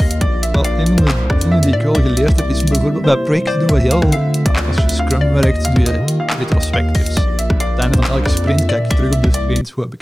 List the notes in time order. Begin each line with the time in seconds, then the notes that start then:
Already playing: D#3 A#3 F4 G4 F5
0.00 D#2 D#5
0.11 closed hi-hat
0.21 A#1 D4 D5, kick, closed hi-hat
0.43 E5, closed hi-hat
0.54 A#1, kick, cross-stick
0.64 D5 F5, closed hi-hat
0.86 closed hi-hat
0.98 A#1 C5, kick, closed hi-hat
1.08 clap
1.20 C2
1.30 F2 D5, kick, cross-stick
1.41 closed hi-hat
1.52 E5
1.63 closed hi-hat
1.73 A#2 D5
1.95 C2 C3 G3 E4 D5 E5, kick, closed hi-hat
2.17 E5, closed hi-hat
2.28 C2, kick
2.38 D5, closed hi-hat
2.60 closed hi-hat
2.67 closed hi-hat
2.72 E5, closed hi-hat
3.04 C5
3.47 C5 D5
3.69 D2 D3 A3 C4 F4 E5, kick, closed hi-hat
3.91 F5, closed hi-hat
4.02 D3, kick, cross-stick
4.12 E5 F5, closed hi-hat
4.34 closed hi-hat
4.46 D2 D5, kick, closed hi-hat
4.56 clap
4.67 F2
4.78 D2 E5, kick, cross-stick
4.89 closed hi-hat
4.99 F5
5.11 closed hi-hat
5.21 D5
5.43 D#2 D#3 A#3 G4 D#5, kick, closed hi-hat
5.65 F5, closed hi-hat
5.76 D#2, kick
5.86 D#5, closed hi-hat
5.98 D#3
6.08 closed hi-hat
6.20 F5
6.30 clap
6.52 D#2 D#5, kick
6.63 closed hi-hat
6.73 D#2 F5
6.95 D#2 D#5, kick, open hi-hat
7.06 closed hi-hat
7.17 A#1 D4 F4 D5, kick, closed hi-hat
7.39 E5, closed hi-hat
7.50 A#1, kick, cross-stick
7.60 D5 F5, closed hi-hat
7.82 closed hi-hat
7.93 A#1 C5, kick, closed hi-hat
8.04 clap
8.15 C2
8.25 F2 D5, kick, cross-stick
8.37 closed hi-hat
8.47 E5
8.58 closed hi-hat
8.69 A#2 D5
8.90 C2 C3 G3 E4 D5 E5, kick, closed hi-hat
9.12 E5, closed hi-hat
9.24 C2, kick
9.34 D5, closed hi-hat
9.56 closed hi-hat